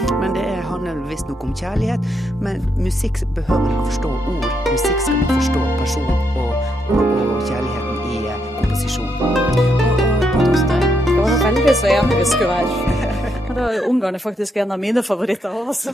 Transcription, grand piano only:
0.00 3.47 A#3 soft
0.00 3.48 C4 soft
0.07 3.49 F4 soft
0.07 3.49 A4 medium
3.50 6.94 A#3 soft
3.50 6.90 C4 soft
3.50 6.93 D4 soft
3.50 6.94 F4 soft
3.50 6.94 A4 medium
5.66 6.26 A#4 soft
6.08 6.75 C5 soft
6.51 7.11 D5 soft
6.89 8.62 G#3 medium
6.89 8.63 C4 soft
6.94 8.65 D4 medium
6.94 8.66 F4 medium
7.00 8.67 G#4 medium
9.20 10.31 F3 soft
9.20 10.34 B3 soft
9.20 10.33 D4 soft
9.20 10.34 D#4 soft
9.20 10.34 G4 soft
10.32 13.68 F3 medium
10.32 13.68 A#3 soft
10.32 13.68 D4 soft
10.32 12.58 D#4 soft
10.38 13.68 G4 medium
12.59 13.68 C4 soft
12.59 13.68 D#4 soft
12.59 13.68 F4 soft
12.59 13.68 A4 soft

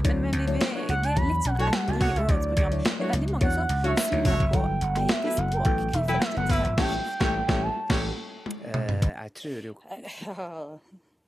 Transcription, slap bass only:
0.05 0.28 D2 loud
0.33 0.56 D2 medium
0.89 1.17 C#2 medium
1.17 1.40 E2 loud
1.45 1.68 B1 medium
1.88 1.99 C#2 medium
2.01 2.13 C2 loud
2.16 2.27 C#2 loud
2.29 2.52 D2 loud
2.57 2.80 D2 loud
3.13 3.37 C#2 medium
3.41 3.65 E2 loud
3.69 3.93 C#2 medium
4.12 4.23 D2 medium
4.25 4.38 F1 medium
4.40 4.51 F#1 medium
4.53 4.77 G1 loud
4.81 5.05 G1 loud
5.38 5.61 F#1 medium
5.65 5.89 A1 loud
5.93 6.17 E1 medium
6.37 6.48 F#1 medium
6.49 6.62 G1 loud
6.65 6.76 G#1 loud
6.78 6.97 A1 loud
7.21 7.39 A1 loud
7.49 7.68 A1 loud
7.90 8.09 A1 loud
9.02 9.10 G1 loud

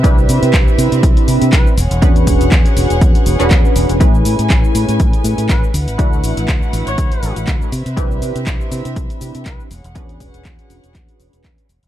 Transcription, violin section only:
0.00 1.76 C4 medium
0.00 1.76 B4 medium
0.00 1.76 E5 medium
1.77 3.98 G#4 medium
1.77 3.98 C#5 medium
1.77 3.98 F#5 medium
4.01 5.72 C#4 medium
4.01 9.67 B4 medium
4.01 5.72 G#5 medium
5.74 7.70 E4 medium
5.74 7.71 F#5 medium
7.72 9.69 C4 medium
7.72 9.69 E5 medium
9.71 11.87 G#4 medium
9.71 11.87 C#5 medium
9.71 11.87 F#5 loud

